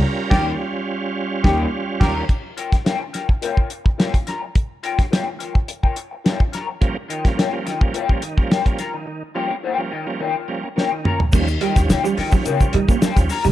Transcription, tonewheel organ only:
\new Staff \with { instrumentName = "Tonewheel organ" } { \clef bass \time 4/4 \key ees \mixolydian \tempo 4 = 106 << { bes'4 r2. | r1 | r1 | <f g bes des'>16 r8 <f g bes des'>16 r16 <f g bes des'>16 r16 <f g bes des'>16 r16 <f g bes des'>16 r16 <f g bes des'>16 r16 <f g bes des'>16 r8 |
r8 <f g bes des'>16 <bes des'>16 r16 <f g bes des'>16 r16 <f g bes des'>16 r8 <f g bes des'>16 <bes des'>16 <bes des'>16 r16 <bes des'>16 r16 | <f g des'>16 r8 <f g des'>16 r16 <f g des'>16 r16 <f g des'>16 r16 <f g des'>16 r16 <f g des'>16 r16 <f g des'>16 r8 | } \\ { <g des' f'>1 | r1 | r1 | r8 ees16 r8. ees16 r8. ees16 r4 ees16 |
ees16 r4 r16 ees16 r16 ees16 r4 ees16 r8 | r8 ees16 r8. ees16 r8. ees16 r4 ees16 | } >> }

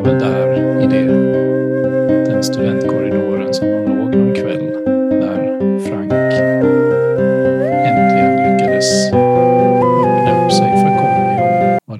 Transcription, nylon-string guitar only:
\new Staff \with { instrumentName = "Nylon-string guitar" } { \time 12/8 \key c \minor \tempo 4. = 40 c16 c'16 ees'16 c'16 g16 ees'8 c'16 ees'16 c'16 g16 ees'16 g16 c'16 ees'16 c'16 g16 ees'8 c'16 ees'16 c'16 g16 ees'16 | c16 c'16 d'16 c'16 g16 c'16 d'16 g16 c'16 g16 c'16 g16 b,16 f16 g16 f16 g16 f16 g16 g16 f16 g16 f16 g16 | }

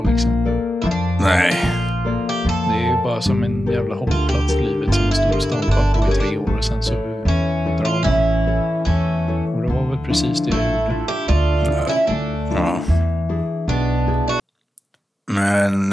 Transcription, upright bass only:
\new Staff \with { instrumentName = "Upright bass" } { \clef bass \time 2/4 \key d \minor \tempo 4 = 75 bes,,4 f,4 | bes,,4 f,4 | g,,4 d,4 | g,,4 g,,4 |
a,,4 e,4 | a,,4 e,4 | d,4 a,,4 | d,4 d,4 |
e,4 b,,4 | }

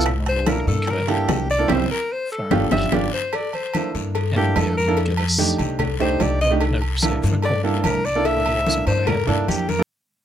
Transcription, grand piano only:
\new Staff \with { instrumentName = "Grand piano" } { \time 4/4 \key c \mixolydian \tempo 4 = 146 r4 <bes d' e' a'>4 r8 <bes d' e' a'>4 r16 <bes d' e' a'>16 | <c' e' g'>8 r4. <d' f' g'>8 <d' f' g'>8 <d' f' g'>8 r8 | r4 <bes d' e' a'>4 r8 <bes d' e' a'>4 r16 <bes d' e' a'>16 | r4 <a d' ees' g'>4 r8 <a d' ees' g'>4 r16 <a d' ees' g'>16 |
r4 <bes d' e' a'>4 r8 <bes d' e' a'>4 r16 <bes d' e' a'>16~ | <bes d' e' a'>8 r8 <bes d' e' a'>4 r8 <bes d' e' a'>4 r16 <bes d' e' a'>16 | }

